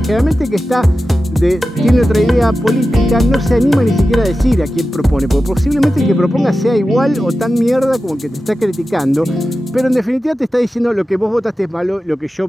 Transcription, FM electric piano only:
0.00 1.75 D3 loud
0.00 1.76 F3 loud
0.00 1.77 A3 loud
0.00 1.78 C4 loud
0.00 2.24 F4 loud
1.75 2.07 D3 medium
1.75 2.08 F3 medium
1.75 2.08 A3 medium
1.75 2.08 C4 medium
1.75 2.09 D4 loud
2.14 2.57 D3 medium
2.14 2.58 F3 medium
2.14 2.58 A3 medium
2.14 2.59 C4 medium
2.14 2.23 E4 medium
2.24 2.62 F4 medium
2.66 2.88 D3 medium
2.66 2.89 F3 medium
2.66 2.89 A3 medium
2.66 2.90 C4 medium
2.66 2.90 F4 medium
2.93 3.67 D3 loud
2.93 3.68 F3 loud
2.93 3.68 G3 loud
2.93 3.69 A#3 loud
2.93 3.69 F4 loud
3.86 4.70 D3 medium
3.86 4.71 F3 medium
3.86 4.71 G3 medium
3.86 4.72 A#3 medium
3.86 4.72 F4 loud
5.97 6.28 D3 medium
5.97 6.29 F3 medium
5.97 6.29 G3 medium
5.97 6.30 A#3 medium
5.97 6.30 C4 loud
6.35 6.78 D3 medium
6.35 6.79 F3 medium
6.35 6.79 G3 medium
6.35 6.80 A#3 medium
6.35 6.80 G4 loud
6.87 7.09 D3 medium
6.87 7.10 F3 medium
6.87 7.10 G3 medium
6.87 7.11 A#3 medium
6.87 7.11 F4 medium
7.12 9.20 D3 medium
7.12 9.21 F3 medium
7.12 9.22 A3 medium
7.17 9.22 C4 medium
7.17 9.23 F4 medium
9.22 10.00 D3 medium
9.22 10.00 F3 medium
9.22 10.00 A3 medium
9.28 10.00 C4 medium
9.28 9.34 E4 medium
9.36 10.00 F4 medium

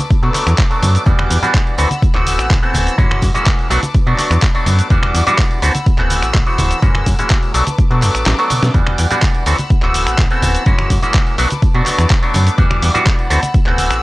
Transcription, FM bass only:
0.23 0.30 B2 medium
0.47 0.54 E2 loud
0.83 0.98 F#2 loud
1.07 1.14 E2 loud
1.19 1.28 E2 soft
1.30 1.38 E2 loud
1.79 1.86 D2 medium
2.03 2.12 D1 soft
2.15 2.38 D1 loud
2.39 2.48 A1 soft
2.50 2.58 A1 medium
2.74 2.90 D1 loud
2.98 3.06 F#2 loud
3.11 3.20 F#2 soft
3.22 3.30 F#2 loud
3.70 3.78 B1 medium
4.07 4.14 B2 medium
4.31 4.38 E2 loud
4.66 4.82 F#2 loud
4.91 4.98 E2 loud
5.03 5.12 E2 soft
5.14 5.22 E2 loud
5.63 5.70 D2 medium
5.87 5.96 D1 soft
5.99 6.22 D1 medium
6.23 6.32 A1 soft
6.34 6.42 A1 medium
6.58 6.74 D1 loud
6.82 6.90 F#2 loud
6.95 7.04 F#2 soft
7.06 7.14 F#2 loud
7.54 7.62 B1 medium
7.91 8.04 B2 medium
8.02 8.10 F#2 medium
8.15 8.24 A1 soft
8.26 8.34 A1 medium
8.51 8.60 B2 soft
8.63 8.70 B2 medium
8.75 8.82 E2 loud
8.87 8.96 E2 soft
8.99 9.06 E2 loud
9.47 9.54 D2 medium
9.70 9.80 D1 soft
9.83 10.06 D1 medium
10.07 10.16 A1 soft
10.18 10.26 A1 medium
10.42 10.58 D1 loud
10.66 10.74 F#2 loud
10.79 10.88 F#2 soft
10.90 10.98 F#2 loud
11.38 11.46 B1 medium
11.75 11.82 B2 medium
11.99 12.06 E2 loud
12.34 12.50 F#2 loud
12.58 12.66 E2 loud
12.71 12.80 E2 soft
12.83 12.90 E2 loud
13.31 13.38 D2 medium
13.54 13.64 D1 soft
13.67 13.90 D1 medium
13.91 14.00 A1 soft

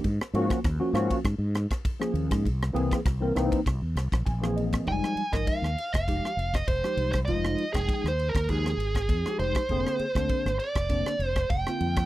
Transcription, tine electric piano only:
0.34 0.57 F3 loud
0.34 0.58 A#3 loud
0.34 0.58 C#4 loud
0.34 0.58 F#4 loud
0.79 0.90 F3 medium
0.79 0.91 A#3 medium
0.79 0.90 C#4 medium
0.79 0.91 F#4 medium
0.94 1.17 F3 loud
0.94 1.17 A#3 medium
0.94 1.17 C#4 loud
0.94 1.18 F#4 loud
1.27 1.33 G#4 soft
2.00 2.44 F3 medium
2.00 2.44 A#3 medium
2.00 2.45 C#4 medium
2.00 2.45 G#4 medium
2.73 2.97 E3 loud
2.73 2.97 A#3 medium
2.73 2.98 C4 medium
2.73 2.98 G#4 loud
3.06 3.13 F#4 soft
3.20 3.31 E3 medium
3.20 3.32 A#3 medium
3.20 3.32 C4 medium
3.20 3.32 A#4 medium
3.35 3.58 E3 loud
3.35 3.59 A#3 medium
3.35 3.59 C4 loud
3.35 3.59 D#4 loud
4.26 4.54 G#5 medium
4.41 4.86 E3 medium
4.41 4.86 A#3 medium
4.41 4.86 C4 medium
4.41 4.87 G#4 medium
4.56 4.84 D#5 medium
4.85 5.20 F3 medium
4.85 5.21 G3 medium
4.85 5.21 G#3 medium
4.85 5.21 D#4 medium
5.32 5.66 F3 medium
5.32 5.66 G#3 soft
5.32 5.67 D#4 medium
5.32 5.67 A#4 medium
5.79 5.85 D#4 soft
5.79 5.86 G#4 soft
6.08 6.30 F3 medium
6.08 6.31 G#3 medium
6.08 6.31 D#4 medium
6.08 6.31 G4 medium
6.38 6.45 D#4 soft
6.38 6.46 G4 soft
6.83 7.17 F3 medium
6.83 7.18 G#3 medium
6.83 7.18 D#4 medium
6.83 7.18 G4 medium
7.28 7.62 F3 medium
7.28 7.63 G#3 medium
7.28 7.63 D#4 medium
7.28 7.63 F4 medium
7.74 8.08 F3 medium
7.74 8.08 G#3 medium
7.74 8.09 D#4 medium
7.74 8.09 G5 medium
8.20 8.27 D#4 soft
8.20 8.28 G4 soft
8.49 8.72 F3 medium
8.49 8.72 G#3 medium
8.49 8.73 D#4 medium
8.49 8.73 G4 medium
9.25 9.59 F3 medium
9.25 9.60 G#3 medium
9.25 9.60 D#4 medium
9.25 9.60 G4 medium
9.70 10.04 D3 medium
9.70 10.05 A#3 medium
9.70 10.05 C4 medium
9.70 10.05 G#4 medium
10.16 10.50 D3 medium
10.16 10.50 A#3 medium
10.16 10.50 C4 medium
10.16 10.51 D4 medium
10.59 10.67 C4 soft
10.59 10.68 G#4 soft
10.89 11.13 D3 medium
10.89 11.13 A#3 medium
10.89 11.13 C4 medium
10.89 11.14 D4 medium
11.21 11.28 C4 soft
11.21 11.29 D4 soft
11.67 12.01 D3 medium
11.67 12.01 A#3 medium
11.67 12.02 C4 medium
11.67 12.02 F4 medium

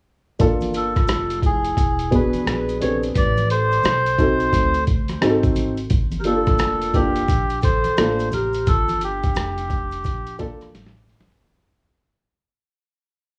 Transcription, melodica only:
0.76 1.40 A4 medium
1.46 2.15 G#4 medium
2.15 2.78 B4 medium
2.82 2.97 C#5 medium
3.17 3.48 D5 loud
3.51 4.84 C5 loud
6.20 6.25 A#4 medium
6.26 6.97 A4 medium
6.95 7.60 G4 loud
7.64 8.29 C5 medium
8.34 8.69 A#4 medium
8.68 9.03 A4 loud
9.04 10.37 G4 medium

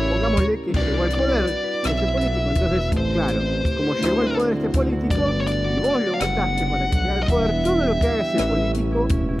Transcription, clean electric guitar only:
0.00 0.42 E3 medium
0.00 0.74 A3 medium
0.00 1.11 G4 medium
0.39 0.82 A#4 medium
0.74 1.83 C4 medium
0.94 2.01 E4 soft
1.11 1.46 F#4 medium
1.29 1.64 B4 medium
1.47 2.18 F#4 medium
1.64 2.35 B4 medium
1.83 2.92 C4 medium
2.02 3.10 E4 soft
2.19 2.54 F#4 soft
2.36 2.73 B4 medium
2.55 2.99 F#4 soft
2.74 3.00 B4 soft
2.92 4.09 A3 medium
3.10 4.08 C4 soft
3.29 3.62 G4 soft
3.47 3.81 B4 medium
3.64 4.08 G4 medium
3.82 4.08 B4 medium
4.01 7.30 D3 medium
4.19 5.17 C4 medium
4.37 4.73 E4 medium
4.56 4.92 F#4 medium
4.75 5.18 E4 medium
4.92 5.65 F#4 medium
5.11 6.19 G3 medium
5.28 6.37 B3 medium
5.48 5.82 D4 medium
5.65 6.00 F#4 medium
5.83 6.54 D4 medium
6.01 6.72 F#4 medium
6.20 7.27 G3 medium
6.38 7.36 B3 medium
6.55 6.89 D4 medium
6.73 7.08 F#4 medium
6.91 7.35 D4 medium
7.09 7.35 F#4 soft
7.27 8.56 E3 medium
7.46 8.45 B3 medium
7.64 8.00 D4 medium
7.82 8.18 G4 medium
8.01 8.45 D4 medium
8.19 8.77 G4 medium
8.38 9.39 A2 medium
8.56 9.39 G3 medium
8.74 9.09 C#4 medium
8.92 9.28 E4 medium
9.10 9.39 C#4 medium
9.29 9.39 E4 medium

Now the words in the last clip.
Pongámosle que llegó al poder ese político. Entonces, claro, como llegó al poder este político y vos lo votaste para que llegara al poder, todo lo que haga ese político